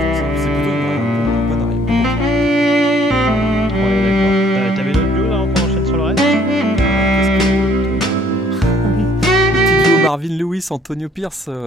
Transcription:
Already playing: C2 C3 E3 C4 E4 G4
0.02 G3
0.19 D3
0.34 E4
0.65 G2
0.96 A#2 C4
1.25 A#1 A#2 D4 F4 A#4
1.58 D4
1.88 F3 A#3
2.04 C4
2.20 D4 F4
2.50 A#2
2.81 D4
3.10 A#1 A#2 C4 D4 G4
3.27 A3
3.42 D4
3.72 G3
4.03 G4
4.33 A#2
4.64 D4
4.94 C2 C3 G3 C4 E4 G4, kick, closed hi-hat
5.25 C4
5.55 G3, snare, closed hi-hat
5.86 C4 E4
6.17 G2 G3 C4 D4 E4, snare, closed hi-hat
6.33 A3
6.47 C4 D4
6.63 A3
6.78 C2 C3 G3 C4 E4 G4, kick, closed hi-hat
7.08 C4
7.38 G3, snare, closed hi-hat
7.69 C4 E4
8.00 G2 G3 C4 E4, snare, closed hi-hat
8.32 C4
8.61 A#1 A#2 F3 D4 F4 A#4, kick, closed hi-hat
8.93 D4
9.23 F3 G4, snare, closed hi-hat
9.54 A#3 F4 G4
9.84 A#2 F3 A#3 D4, snare, closed hi-hat

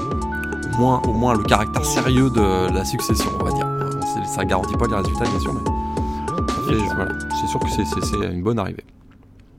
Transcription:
Already playing: E3 D4 E4 F#4 D6
0.01 D3
0.11 D2, kick
0.22 A5, closed hi-hat
0.32 F#6
0.53 cross-stick
0.63 closed hi-hat
0.73 A5, closed hi-hat
1.04 D2, kick, closed hi-hat
1.14 D2
1.35 D6, cross-stick, closed hi-hat
1.45 D2, kick
1.55 D6, closed hi-hat
1.76 D3, kick, closed hi-hat
1.86 A5, closed hi-hat
1.96 D6, snare, clap
2.07 C#2, kick
2.17 cross-stick, open hi-hat
2.37 C#2 C#3 C#4 G#4 G#5, kick, closed hi-hat
2.58 C#3
2.68 C#2, kick, closed hi-hat
2.99 C#6, cross-stick, closed hi-hat
3.09 C#2, kick
3.19 C#6, snare, clap, closed hi-hat
3.40 C#3, kick
3.50 G#5, closed hi-hat
3.61 E6
3.81 cross-stick
3.92 closed hi-hat
4.02 G#5, closed hi-hat
4.33 closed hi-hat
4.43 C#2
4.63 D2 C#6, cross-stick, closed hi-hat
4.74 C#2, kick
4.84 C#6, closed hi-hat
5.05 C#2, kick, closed hi-hat
5.15 G#5, closed hi-hat
5.25 C#3 C#6, snare, clap
5.35 C#2, kick
5.46 cross-stick, open hi-hat
5.56 D2
5.66 D2 E3 D4 F#4 A5, kick, closed hi-hat
5.97 D2, kick, closed hi-hat
6.28 F#3 D6, cross-stick, closed hi-hat
6.38 D2, kick
6.48 D6, snare, clap, closed hi-hat
6.59 D3
6.69 D2, kick
6.79 A5, closed hi-hat
6.89 F#6
7.10 cross-stick
7.20 closed hi-hat
7.31 A5, closed hi-hat
7.61 D2, kick, closed hi-hat
7.72 D2
7.92 D6, cross-stick, closed hi-hat
8.02 D2, kick
8.13 D6, closed hi-hat

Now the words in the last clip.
au moins, au moins le caractère sérieux de la succession, on va dire. On sait, ça garantit pas les résultats, bien sûr, mais ça C'est fait, sûr. voilà, c'est sûr que c'est- une bonne arrivée.